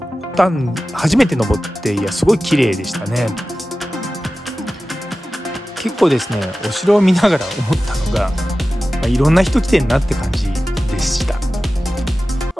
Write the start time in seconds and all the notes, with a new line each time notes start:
Already playing: F3 C4
0.02 F4
0.12 C4
0.23 F4
0.34 F3
0.45 F3
0.55 D#3
0.67 F3
0.77 F3 C4 C5, clap, closed hi-hat, riser
0.89 F4, closed hi-hat
0.99 C4, open hi-hat
1.10 G#3, closed hi-hat
1.20 F3, clap, closed hi-hat
1.32 F3, closed hi-hat, mid tom
1.42 D#3 F3 C4 C5, open hi-hat
1.54 F3, closed hi-hat
1.64 F3, clap, closed hi-hat
1.75 F4, closed hi-hat
1.86 C4, open hi-hat
1.97 F3 C4 F4 C5, closed hi-hat, mid tom
2.07 F3, clap, closed hi-hat
2.19 F3, closed hi-hat
2.29 D#3, open hi-hat
2.41 F3, closed hi-hat
2.51 F3 C4 C5, clap, closed hi-hat
2.62 F4, closed hi-hat, mid tom
2.73 C4, open hi-hat
2.84 G#3, closed hi-hat
2.94 F3, clap, closed hi-hat
3.06 F3, closed hi-hat
3.16 D#3 F3 C4 C5, open hi-hat
3.28 F3, closed hi-hat, mid tom
3.38 F3, clap, closed hi-hat
3.49 F4, closed hi-hat
3.60 C4, open hi-hat
3.71 F4, closed hi-hat
3.81 F3, clap, closed hi-hat
3.93 F3 C4 C5, closed hi-hat, mid tom
4.03 D#3 F3 C4 C5, open hi-hat
4.15 F3, closed hi-hat
4.25 F3 C4 C5, kick, clap, closed hi-hat
4.36 F4, closed hi-hat
4.47 C4, clap, open hi-hat
4.58 G#3, closed hi-hat, mid tom
4.68 F3, kick, clap, closed hi-hat
4.80 F3, closed hi-hat
4.90 D#3 F3 C4 C5, clap, open hi-hat
5.02 F3, closed hi-hat
5.12 F3, kick, clap, closed hi-hat
5.23 F4, closed hi-hat, mid tom
5.34 C4, clap, open hi-hat
5.45 F3 C4 F4 C5, closed hi-hat
5.55 F3, kick, clap, closed hi-hat
5.67 F3, closed hi-hat
5.77 D#3, clap, open hi-hat
5.89 F3, closed hi-hat, mid tom
5.99 F3 C4 C5, kick, clap, closed hi-hat
6.10 F4, clap, closed hi-hat
6.20 C4, clap, open hi-hat
6.32 G#3, clap, closed hi-hat
6.42 F3, kick, clap, closed hi-hat
6.54 F3, clap, closed hi-hat, mid tom
6.64 D#3 F3 C4 C5, clap, open hi-hat
6.76 F3, clap, closed hi-hat
7.41 F3 C4 C5
7.51 F3 C4 C5, snare
7.73 F3 C4 C5, kick, snare, closed hi-hat, crash, impact
7.84 F1 F4, closed hi-hat
7.94 F1 C4, open hi-hat
8.06 F1 G#3, closed hi-hat
8.16 F3, kick, snare, closed hi-hat, mid tom
8.28 A#1 F3, closed hi-hat
8.38 A#1 D#3 F3 C4 C5, open hi-hat
8.49 A#1 F3, closed hi-hat
8.60 F3, kick, snare, closed hi-hat
8.71 F1 F4, closed hi-hat, mid tom
8.81 F1 C4, open hi-hat
8.93 F1 F3 C4 F4 C5, closed hi-hat
9.03 F3, kick, snare, closed hi-hat
9.15 F1 F3, closed hi-hat
9.25 F1 D#3, open hi-hat, mid tom
9.36 F1 F3, closed hi-hat
9.46 F3 C4 C5, kick, snare, closed hi-hat
9.58 F1 F4, closed hi-hat
9.68 F#1 C4, open hi-hat
9.80 F1 G#3, closed hi-hat, mid tom
9.90 F3, kick, snare, closed hi-hat
10.02 A#1 F3, closed hi-hat
10.12 A#1 D#3 F3 C4 C5, open hi-hat
10.23 A#1 F3, closed hi-hat
10.33 F3, kick, snare, closed hi-hat, mid tom
10.45 F1 F4, closed hi-hat
10.55 F1 C4, open hi-hat
10.67 F1 F4, closed hi-hat
10.77 F3, kick, snare, closed hi-hat
10.88 F1 F3 C4 C5, closed hi-hat, mid tom
10.99 F1 D#3 F3 C4 C5, open hi-hat
11.10 F1 F3, closed hi-hat
11.20 F3 C4 C5, kick, snare, closed hi-hat
11.32 F1 F4, closed hi-hat
11.42 F1 C4, open hi-hat, mid tom
11.54 F1 G#3, closed hi-hat
11.64 F3, kick, snare, closed hi-hat
11.75 A#1 F3, closed hi-hat
11.86 A#1 D#3 F3 C4 C5, open hi-hat
11.97 A#1 F3, closed hi-hat, mid tom
12.07 F3, kick, snare, closed hi-hat
12.19 F1 F4, closed hi-hat
12.29 F1 C4, open hi-hat
12.41 F1 F3 C4 F4 C5, closed hi-hat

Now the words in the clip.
たん初めて登っていやすごい綺麗でしたね。結構ですねお城を見ながら思ったのが、まあ、いろんな人来てんなって感じでした。